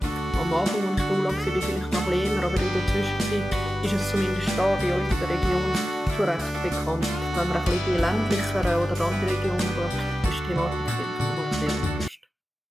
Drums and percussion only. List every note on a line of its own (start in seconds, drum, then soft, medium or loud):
0.01 kick loud
0.01 open hi-hat medium
0.01 tambourine medium
0.18 tambourine soft
0.33 kick medium
0.33 open hi-hat medium
0.33 tambourine soft
0.51 tambourine soft
0.66 snare loud
0.66 open hi-hat medium
0.66 tambourine loud
0.82 tambourine soft
0.97 kick medium
0.97 open hi-hat medium
0.97 tambourine medium
1.14 tambourine soft
1.29 open hi-hat medium
1.29 tambourine soft
1.44 tambourine soft
1.61 snare soft
1.61 open hi-hat medium
1.61 tambourine medium
1.77 tambourine soft
1.92 snare loud
1.92 open hi-hat medium
1.92 tambourine loud
2.25 open hi-hat medium
2.25 tambourine medium
2.42 tambourine soft
2.56 kick loud
2.56 crash loud
2.56 tambourine medium
2.88 kick medium
2.88 open hi-hat medium
2.88 tambourine soft
3.20 snare loud
3.20 open hi-hat medium
3.20 tambourine medium
3.51 kick medium
3.51 open hi-hat medium
3.51 tambourine medium
3.68 tambourine soft
3.83 open hi-hat medium
3.83 tambourine soft
4.00 tambourine soft
4.16 snare soft
4.16 open hi-hat medium
4.16 tambourine medium
4.34 tambourine soft
4.47 snare loud
4.47 open hi-hat medium
4.47 tambourine loud
4.79 open hi-hat medium
4.79 tambourine medium
5.11 kick loud
5.11 open hi-hat medium
5.11 tambourine medium
5.43 kick medium
5.43 open hi-hat medium
5.43 tambourine soft
5.75 snare loud
5.75 open hi-hat medium
5.75 tambourine medium
6.06 kick medium
6.06 open hi-hat medium
6.06 tambourine medium
6.26 tambourine soft
6.39 open hi-hat medium
6.39 tambourine soft
6.57 tambourine soft
6.72 snare soft
6.72 open hi-hat medium
6.72 tambourine medium
6.88 tambourine soft
7.03 snare loud
7.03 open hi-hat medium
7.03 tambourine loud
7.34 open hi-hat medium
7.34 tambourine medium
7.66 kick loud
7.66 crash medium
7.71 tambourine medium
7.98 kick medium
7.98 open hi-hat medium
8.03 tambourine soft
8.31 snare loud
8.31 open hi-hat medium
8.31 tambourine medium
8.62 kick medium
8.62 open hi-hat medium
8.67 tambourine medium
8.81 tambourine soft
8.95 open hi-hat medium
8.95 tambourine soft
9.13 tambourine soft
9.27 snare soft
9.27 open hi-hat medium
9.27 tambourine medium
9.44 tambourine soft
9.59 snare loud
9.59 open hi-hat medium
9.59 tambourine loud
9.90 open hi-hat medium
9.90 tambourine medium
10.24 kick loud
10.24 high tom medium
10.24 tambourine medium
10.56 high tom medium
10.56 tambourine soft
10.72 tambourine soft
10.88 mid tom medium
10.88 tambourine loud
11.04 tambourine soft
11.20 mid tom medium
11.20 tambourine medium
11.36 tambourine soft
11.51 snare medium
11.51 tambourine soft
11.68 snare medium
11.68 tambourine soft
11.83 mid tom loud
11.83 tambourine medium
12.00 snare medium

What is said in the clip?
am Anfang, als ich Doula war, bin vielleicht noch länger, aber in der Zwischenzeit ist es zumindest da bei uns in der Region schon recht bekannt. Wenn man ein bisschen in die ländlicheren oder andere Regionen geht, ist die Thematik vielleicht noch mal ein bisschen anders.